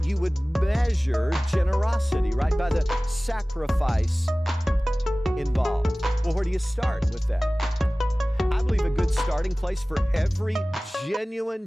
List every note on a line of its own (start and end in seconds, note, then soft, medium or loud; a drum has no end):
0.00 0.51 C#2 loud
0.00 0.51 B4 medium
0.00 closed hi-hat medium
0.10 closed hi-hat soft
0.16 closed hi-hat soft
0.26 closed hi-hat medium
0.36 closed hi-hat medium
0.55 0.74 C#2 loud
0.55 1.11 C#5 loud
0.55 kick loud
0.55 closed hi-hat medium
0.75 1.50 C#2 loud
0.75 kick medium
0.75 closed hi-hat soft
0.75 open hi-hat medium
0.80 closed hi-hat medium
0.85 closed hi-hat medium
0.90 closed hi-hat medium
0.94 closed hi-hat medium
1.14 1.51 D#5 medium
1.14 closed hi-hat medium
1.34 clap loud
1.34 closed hi-hat soft
1.39 closed hi-hat medium
1.44 closed hi-hat medium
1.48 closed hi-hat medium
1.53 2.10 C#2 loud
1.53 1.71 C#5 medium
1.53 kick medium
1.53 closed hi-hat medium
1.73 1.90 B4 medium
1.73 closed hi-hat medium
1.83 closed hi-hat medium
1.93 2.10 C#5 medium
1.93 closed hi-hat medium
2.12 2.33 E1 loud
2.12 2.49 F#4 loud
2.12 kick loud
2.12 closed hi-hat medium
2.32 2.41 B1 loud
2.32 closed hi-hat medium
2.42 2.70 E1 loud
2.42 kick medium
2.51 2.69 G#4 medium
2.51 closed hi-hat medium
2.71 3.65 E1 loud
2.71 2.88 A4 medium
2.71 kick medium
2.71 closed hi-hat medium
2.76 closed hi-hat medium
2.81 closed hi-hat medium
2.86 closed hi-hat medium
2.91 3.65 B4 medium
2.91 clap loud
2.91 closed hi-hat soft
2.97 closed hi-hat medium
3.04 closed hi-hat medium
3.10 closed hi-hat medium
3.17 closed hi-hat medium
3.23 closed hi-hat soft
3.30 closed hi-hat soft
3.40 closed hi-hat medium
3.50 closed hi-hat medium
3.69 3.88 E1 loud
3.69 4.24 C#5 medium
3.69 kick loud
3.69 closed hi-hat medium
3.89 4.64 E2 loud
3.89 kick medium
3.89 closed hi-hat soft
3.89 open hi-hat medium
3.94 closed hi-hat soft
3.98 closed hi-hat medium
4.03 closed hi-hat medium
4.08 closed hi-hat medium
4.28 4.65 D#5 medium
4.28 closed hi-hat medium
4.47 clap loud
4.47 closed hi-hat soft
4.54 closed hi-hat medium
4.61 closed hi-hat medium
4.67 5.08 E1 loud
4.67 4.84 C#5 medium
4.67 kick loud
4.67 closed hi-hat medium
4.87 5.04 B4 medium
4.87 closed hi-hat medium
4.93 closed hi-hat medium
5.00 closed hi-hat medium
5.06 5.18 G#1 loud
5.06 5.24 A4 medium
5.06 closed hi-hat medium
5.16 5.25 E1 loud
5.26 5.54 A1 loud
5.26 5.63 F#4 loud
5.26 kick loud
5.26 closed hi-hat medium
5.46 closed hi-hat medium
5.55 5.83 A1 loud
5.55 kick loud
5.65 5.82 G#4 medium
5.65 closed hi-hat medium
5.85 6.79 A1 loud
5.85 6.02 A4 medium
5.85 kick medium
5.85 closed hi-hat medium
5.90 closed hi-hat medium
5.95 closed hi-hat medium
5.99 closed hi-hat medium
6.04 6.79 B4 medium
6.04 clap loud
6.04 closed hi-hat soft
6.11 closed hi-hat medium
6.17 closed hi-hat medium
6.24 closed hi-hat medium
6.30 closed hi-hat medium
6.37 closed hi-hat soft
6.44 closed hi-hat soft
6.53 closed hi-hat medium
6.63 closed hi-hat medium
6.83 7.02 A1 loud
6.83 7.38 C#5 loud
6.83 kick loud
6.83 closed hi-hat medium
7.02 7.78 A1 loud
7.02 kick medium
7.02 closed hi-hat soft
7.02 open hi-hat medium
7.07 closed hi-hat soft
7.12 closed hi-hat medium
7.17 closed hi-hat medium
7.22 closed hi-hat medium
7.42 7.78 D#5 medium
7.42 closed hi-hat medium
7.61 clap loud
7.61 closed hi-hat soft
7.66 closed hi-hat medium
7.71 closed hi-hat medium
7.76 closed hi-hat medium
7.81 8.37 A1 loud
7.81 7.98 C#5 medium
7.81 kick loud
7.81 closed hi-hat medium
8.00 8.18 B4 medium
8.00 closed hi-hat medium
8.10 closed hi-hat medium
8.20 8.37 C#5 medium
8.20 closed hi-hat medium
8.40 8.61 F#1 loud
8.40 8.76 F#4 loud
8.40 kick loud
8.40 closed hi-hat medium
8.59 8.69 C#2 loud
8.59 closed hi-hat medium
8.69 8.97 F#1 loud
8.69 kick loud
8.78 8.96 G#4 medium
8.78 closed hi-hat medium
8.99 9.93 F#1 loud
8.99 9.16 A4 medium
8.99 kick medium
8.99 closed hi-hat medium
9.03 closed hi-hat medium
9.08 closed hi-hat medium
9.13 closed hi-hat medium
9.18 9.92 B4 medium
9.18 clap loud
9.18 closed hi-hat soft
9.25 closed hi-hat medium
9.31 closed hi-hat medium
9.38 closed hi-hat medium
9.44 closed hi-hat medium
9.51 closed hi-hat soft
9.57 closed hi-hat soft
9.67 closed hi-hat medium
9.77 closed hi-hat medium
9.96 10.15 F#1 loud
9.96 10.52 C#5 medium
9.96 kick loud
9.96 closed hi-hat medium
10.16 10.73 F#2 loud
10.16 kick medium
10.16 closed hi-hat soft
10.16 open hi-hat medium
10.21 closed hi-hat medium
10.26 closed hi-hat medium
10.31 closed hi-hat medium
10.35 closed hi-hat medium
10.55 10.92 D#5 medium
10.55 closed hi-hat medium
10.75 clap loud
10.75 closed hi-hat soft
10.81 closed hi-hat medium
10.88 closed hi-hat medium
10.94 11.12 C#5 medium
10.94 closed hi-hat medium